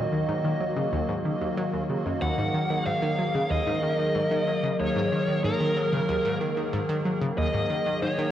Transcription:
Already playing: ambient pad D#3 F#3 A#3 F#4 D#5
0.12 synth arpeggio sound D#3
0.28 synth arpeggio sound G#2
0.44 synth arpeggio sound D#3
0.60 synth arpeggio sound F#3
0.77 synth arpeggio sound C#3
0.93 synth arpeggio sound D#2
1.09 synth arpeggio sound G#2
1.25 synth arpeggio sound D#3
1.41 synth arpeggio sound D#2
1.57 synth arpeggio sound F#3
1.73 synth arpeggio sound D#2
1.89 synth arpeggio sound C#3
2.06 synth arpeggio sound F#2
2.22 synth arpeggio sound D#2, ambient pad G#4 A#4, lead electric guitar F#5
2.38 synth arpeggio sound G#2
2.54 synth arpeggio sound D#3
2.70 synth arpeggio sound D#3
2.86 synth arpeggio sound G#2, lead electric guitar F5
3.02 synth arpeggio sound D#3
3.18 synth arpeggio sound F#3
3.34 synth arpeggio sound C#3
3.51 synth arpeggio sound D#2, lead electric guitar D#5
3.67 synth arpeggio sound G#2
3.83 synth arpeggio sound D#3
3.99 synth arpeggio sound D#3
4.15 synth arpeggio sound G#2
4.31 synth arpeggio sound D#3
4.47 synth arpeggio sound F#3
4.64 synth arpeggio sound C#3
4.80 synth arpeggio sound D#2, lead electric guitar C#5
4.96 synth arpeggio sound G#2
5.12 synth arpeggio sound D#3
5.28 synth arpeggio sound D#3
5.44 synth arpeggio sound G#2, lead electric guitar A#4
5.60 synth arpeggio sound D#3
5.76 synth arpeggio sound F#3
5.93 synth arpeggio sound C#3
6.09 synth arpeggio sound D#2
6.25 synth arpeggio sound G#2
6.41 synth arpeggio sound D#3
6.57 synth arpeggio sound D#3
6.73 synth arpeggio sound G#2
6.89 synth arpeggio sound D#3
7.06 synth arpeggio sound F#3
7.22 synth arpeggio sound C#3
7.38 synth arpeggio sound D#2, ambient pad D#5, lead electric guitar D#5
7.54 synth arpeggio sound G#2
7.70 synth arpeggio sound D#3
7.86 synth arpeggio sound D#3
8.02 synth arpeggio sound G#2, lead electric guitar C#5
8.19 synth arpeggio sound D#3

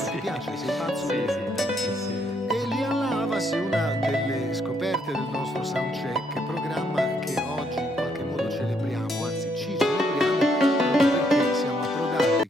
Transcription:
0.06 steel-string acoustic guitar D3, five-string banjo G#5
0.26 steel-string acoustic guitar A3, five-string banjo F#5
0.47 steel-string acoustic guitar D4, five-string banjo F#5
0.65 steel-string acoustic guitar F#3 F#4, five-string banjo D5
0.86 steel-string acoustic guitar D4, five-string banjo C#5
1.08 steel-string acoustic guitar F#4, five-string banjo B4
1.28 steel-string acoustic guitar G2, five-string banjo C#5
1.47 steel-string acoustic guitar A3
1.58 steel-string acoustic guitar B3, five-string banjo D5
1.67 steel-string acoustic guitar A3, five-string banjo B4
1.77 steel-string acoustic guitar B3
1.88 steel-string acoustic guitar G3 B3
2.09 steel-string acoustic guitar B3
2.29 steel-string acoustic guitar B4
2.50 steel-string acoustic guitar A2, five-string banjo B5
2.71 steel-string acoustic guitar C#4, five-string banjo A5
2.91 steel-string acoustic guitar E4, five-string banjo A5
3.10 steel-string acoustic guitar E3 B4, five-string banjo F#5
3.32 steel-string acoustic guitar E4, five-string banjo E5
3.53 steel-string acoustic guitar B4, five-string banjo D5
3.72 steel-string acoustic guitar A2, five-string banjo E5
3.94 steel-string acoustic guitar C#4
4.03 five-string banjo E5 F#5
4.09 five-string banjo F#5
4.14 steel-string acoustic guitar E4, five-string banjo E5
4.33 steel-string acoustic guitar E3 B4
4.55 steel-string acoustic guitar E4
4.74 steel-string acoustic guitar B4
4.94 steel-string acoustic guitar D3, five-string banjo B5
5.15 steel-string acoustic guitar A3, five-string banjo A5
5.34 steel-string acoustic guitar F#4, five-string banjo A5
5.55 steel-string acoustic guitar F#3 A4, five-string banjo F#5
5.76 steel-string acoustic guitar F#4, five-string banjo E5
5.96 steel-string acoustic guitar A4
6.15 steel-string acoustic guitar D3, five-string banjo B5
6.36 steel-string acoustic guitar A3, five-string banjo A5
6.57 steel-string acoustic guitar F#4, five-string banjo A5
6.77 steel-string acoustic guitar F#3 A4, five-string banjo F#5
6.98 steel-string acoustic guitar F#4, five-string banjo E5
7.18 steel-string acoustic guitar F#4
7.27 steel-string acoustic guitar A4
7.37 steel-string acoustic guitar E2, five-string banjo G#5
7.58 steel-string acoustic guitar B3, five-string banjo F#5
7.78 steel-string acoustic guitar E4, five-string banjo F#5
7.98 steel-string acoustic guitar E3 G#4, five-string banjo D5
8.19 steel-string acoustic guitar F#2
8.39 steel-string acoustic guitar G#2, five-string banjo C#5
8.59 steel-string acoustic guitar A2
8.79 steel-string acoustic guitar C#4
8.99 steel-string acoustic guitar C#4
9.09 steel-string acoustic guitar E4
9.20 steel-string acoustic guitar E3 B4
9.40 steel-string acoustic guitar E4
9.61 steel-string acoustic guitar B4
9.80 twelve-string acoustic guitar D3 F#3 A3 D4 F#4, harmonium F#4 A4 F#5 A5, five-string banjo G#4
10.00 five-string banjo F#4
10.20 twelve-string acoustic guitar F#3 A3 D4 F#4, five-string banjo F#4
10.41 five-string banjo D4
10.61 twelve-string acoustic guitar F#3 A3 D4 F#4, five-string banjo C#4
10.80 five-string banjo B3
10.94 five-string banjo D4
11.00 twelve-string acoustic guitar G2 D3 G3 B3 G4, five-string banjo C#4, harmonium G4 B4 B5
11.31 five-string banjo D4
11.40 twelve-string acoustic guitar G3 B3 D4, five-string banjo B3
11.45 twelve-string acoustic guitar G4
11.83 twelve-string acoustic guitar G3 B3 D4 G4
12.20 twelve-string acoustic guitar A2 E3 B3 C#4, harmonium E4 C#5 A5, five-string banjo B4
12.24 twelve-string acoustic guitar E4
12.39 five-string banjo A4

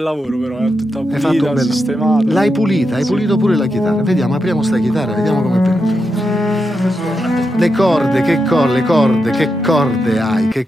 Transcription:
0.25 ambient pad F#2 C#3 A3, cello B3
0.59 cello A3
0.91 cello C#4
1.55 cello B3
1.99 cello A3
2.32 cello C#4
2.64 cello B3
3.30 cello A3
3.73 ambient pad B2 E3 F#3, cello G#3
4.06 cello F#3
4.38 cello A3
5.03 cello G#3
5.47 cello F#3
5.80 cello A3
6.12 cello G#3
6.77 cello F#3
6.99 cello E3
7.21 ambient pad F#2 C#3 A3, cello B3
7.54 cello A3
7.86 cello C#4
8.51 cello B3
8.95 cello A3
9.28 cello C#4
9.60 cello B3
10.25 cello A3

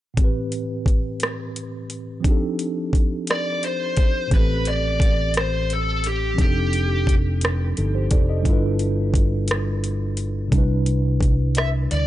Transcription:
0.14 tine electric piano A2 E3, kick, closed hi-hat
0.19 tine electric piano C4 G4
0.24 tine electric piano B4
0.52 closed hi-hat
0.86 kick, closed hi-hat
1.20 cross-stick, closed hi-hat
1.56 closed hi-hat
1.90 closed hi-hat
2.20 tine electric piano F3 C4
2.24 tine electric piano D4 D#4 G4, kick, closed hi-hat
2.31 tine electric piano A4
2.59 closed hi-hat
2.93 kick, closed hi-hat
3.27 lead electric guitar D5, cross-stick, closed hi-hat
3.63 lead electric guitar C5, closed hi-hat
3.97 kick, closed hi-hat
4.27 tine electric piano A2 E3
4.31 fingered electric bass A1, tine electric piano C4 G4, lead electric guitar B4, kick, closed hi-hat
4.38 tine electric piano A4
4.65 lead electric guitar D5, closed hi-hat
5.00 kick, closed hi-hat
5.34 lead electric guitar C5, cross-stick, closed hi-hat
5.70 lead electric guitar A4, closed hi-hat
6.04 lead electric guitar G4, closed hi-hat
6.34 tine electric piano F3 C4
6.38 fingered electric bass F1, tine electric piano D4 D#4 G4, lead electric guitar G4, kick, closed hi-hat
6.44 tine electric piano A4
6.73 closed hi-hat
7.07 kick, closed hi-hat
7.41 cross-stick, closed hi-hat
7.77 fingered electric bass G1, tine electric piano D#4 A4, closed hi-hat
7.95 tine electric piano G4 C5
8.11 fingered electric bass F1, tine electric piano A4 D5, kick, closed hi-hat
8.30 tine electric piano A4 D#5
8.42 tine electric piano G3 D4, kick, closed hi-hat
8.46 fingered electric bass G1, tine electric piano E4 F4
8.50 tine electric piano A4 B4
8.79 closed hi-hat
9.14 kick, closed hi-hat
9.48 cross-stick, closed hi-hat
9.84 closed hi-hat
10.17 closed hi-hat
10.48 tine electric piano C3 G3, kick
10.52 fingered electric bass C2, tine electric piano D4 E4, closed hi-hat
10.58 tine electric piano B4
10.86 closed hi-hat
11.21 kick, closed hi-hat
11.55 lead electric guitar E5, cross-stick, closed hi-hat
11.91 fingered electric bass D2, lead electric guitar D5, closed hi-hat

